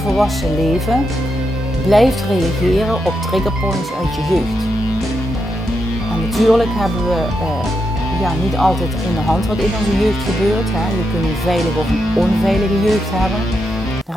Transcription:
Already playing: G5
0.09 C2 C3, kick
0.26 E5
0.41 C2 C3 D5, kick, crash
0.75 C2 C3 C5
1.08 C2 C3, snare, crash
1.74 kick, crash
2.06 G2 G3, kick
2.39 C2 C3, snare, crash
2.73 E2 E3, kick
3.06 B5, crash
3.23 C6
3.38 C2 C3 B5, kick
3.55 C6
3.70 B5, snare, crash
3.88 C6
4.03 D2 D3 A5, kick
4.22 snare
4.36 A1 A2, kick, crash
5.01 C2 C3, snare, crash
5.34 A1 A2, kick
5.67 A#1 A#2, kick, crash
6.00 A1 A2 D6
6.33 A#1 A#2 D6, snare, crash
6.66 B5
6.83 D6, snare
6.99 B5, kick, crash
7.14 D6
7.30 F2 F3 A5, kick
7.46 B5
7.64 A1 A2 A5, snare, crash
7.97 C2 C3 A5, kick
8.29 crash
8.95 A1 A2, snare
9.11 high tom
9.28 mid tom
9.45 floor tom
9.60 A1 A2, kick, crash
9.92 C2 C3, kick
10.24 A1 A2, snare, crash
10.76 snare
10.91 crash
11.23 A#1 A#2, kick
11.56 snare, crash
11.88 A1 A2, kick
12.22 kick, crash
12.54 E2 E3, kick
12.86 D#2 D#3, snare, crash
13.19 A#1 A#2, kick
13.52 A1 A2, kick, crash
13.84 C2 C3

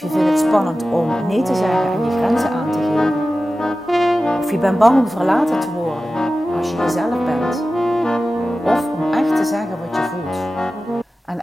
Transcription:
0.10 D#3 D#4
0.43 F#3 A#3 D#4
0.59 B3
0.73 A#2 A#3
1.07 F#3 A#3 D#4
1.20 G#3
1.35 B2 F#3
1.70 F#3 B3 D#4
1.99 F#2 A#3
2.33 F#3 B3 D#4
2.43 D4
2.47 B3
2.62 G#2 D#4
2.94 G#3 B3 D#4
3.10 D4
3.26 G#2
3.58 G#3 B3 D#4
3.88 A#2 F4
4.22 F3 A#3 D4
4.53 F2 A#3
4.86 F3 A#3 D4
5.01 B3
5.17 D#3 D#4
5.50 F#3 A#3 D#4
5.81 A#2
6.14 F#3 A#3 D#4
6.45 F2 F4
6.71 F4
6.76 G#3 B3 D#4 F4
7.06 F2
7.11 B3
7.39 G#3 B3 F4
7.58 D#4
7.70 A#2 F4
8.03 A#3 D4 F4
8.33 F2
8.59 D#4
8.65 A#3 D4 F4
8.97 D#3 D#4
9.29 A#3 D#4 F#4
9.60 A#2
9.92 A#3 D#4 F#4
10.21 F#2
10.55 F#3 A#3 C#4 F#4
10.72 G#3
10.86 C#3 A#3

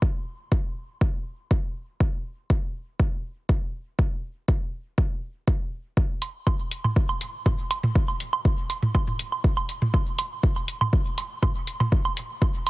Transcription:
0.02 kick
0.52 kick
1.01 kick
1.51 kick
2.00 kick
2.50 kick
3.00 kick
3.49 kick
3.99 kick
4.48 kick
4.98 kick
5.48 kick
5.97 kick
6.22 closed hi-hat, low woodblock
6.47 kick, low woodblock
6.71 closed hi-hat
6.84 mid tom, low woodblock
6.96 kick
7.09 low woodblock
7.21 closed hi-hat
7.46 kick, mid tom, low woodblock
7.71 closed hi-hat, low woodblock
7.83 mid tom
7.95 kick
8.08 low woodblock
8.20 closed hi-hat
8.33 low woodblock
8.45 kick
8.70 closed hi-hat, low woodblock
8.82 mid tom
8.95 kick, low woodblock
9.07 mid tom
9.19 closed hi-hat
9.32 low woodblock
9.44 kick
9.57 low woodblock
9.69 closed hi-hat
9.82 mid tom
9.94 kick, low woodblock
10.19 closed hi-hat, low woodblock
10.43 kick
10.56 low woodblock
10.68 closed hi-hat
10.81 mid tom, low woodblock
10.93 kick
11.18 closed hi-hat, low woodblock
11.43 kick, mid tom, low woodblock
11.67 closed hi-hat
11.80 mid tom, low woodblock
11.92 kick
12.05 low woodblock
12.17 closed hi-hat
12.42 kick, low woodblock

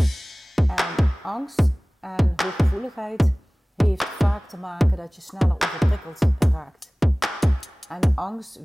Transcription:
0.58 kick
0.79 clap
0.99 kick
1.59 kick
2.19 kick
2.40 clap
2.60 kick
3.20 kick
3.80 kick
4.01 clap
4.21 kick
4.81 kick
5.41 kick
5.62 clap
5.82 kick
6.22 kick
6.42 kick, closed hi-hat
6.82 closed hi-hat
7.02 kick
7.22 clap, closed hi-hat
7.42 kick, closed hi-hat
7.63 closed hi-hat
7.83 closed hi-hat
8.03 kick, closed hi-hat

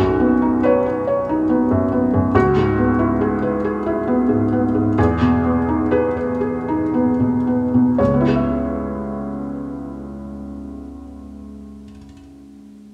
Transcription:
Already playing: B1 F#2 F#4
0.20 B3
0.42 D#4
0.63 B4 C#5
0.86 B4
1.07 C#5
1.29 D#4
1.50 B3
1.71 F#2
1.92 B3
2.14 F#2
2.35 C#2 F#4
2.57 G#2
2.78 B3
2.99 E4
3.21 G#4
3.42 B4
3.64 G#4
3.86 E4
4.07 B3
4.29 G#2
4.53 B3
4.75 G#2
4.98 E2 G#4
5.21 B2
5.44 B3
5.68 D#4
5.91 G#4 B4
6.17 B4
6.41 G#4
6.68 D#4
6.94 B3
7.20 B2
7.47 B3
7.74 B2
7.98 C#2 C#5
8.07 C#3
8.14 B3
8.20 E4
8.28 G#4
8.35 E5

